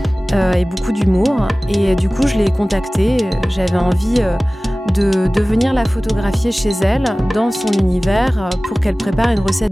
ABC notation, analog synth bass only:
X:1
M:4/4
L:1/16
Q:1/4=124
K:F#m
V:1 name="Analog synth bass" clef=bass
z F,,, F,,, F,,, z2 E,,, z2 A,,, z E,,, z F,,, F,, F,,, | z F,,, F,,, F,,, z2 E,,, z2 A,,, z E,,, z F,,, F,, F,,, | z F,,, F,,, F,,, z2 E,,, z2 A,,, z E,,, z F,,, F,, F,,, | z F,,, F,,, F,,, z2 E,,, z2 A,,, z F,,, z4 |
z F,,, F,,, F,,, z2 E,,, z2 A,,, z E,,, z F,,, F,, F,,, |]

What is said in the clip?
Euh, et beaucoup d'humour. Et euh, du coup, je l'ai contactée. Euh, j'avais envie de, de, venir la photographier chez elle, dans son univers, pour qu'elle prépare une recette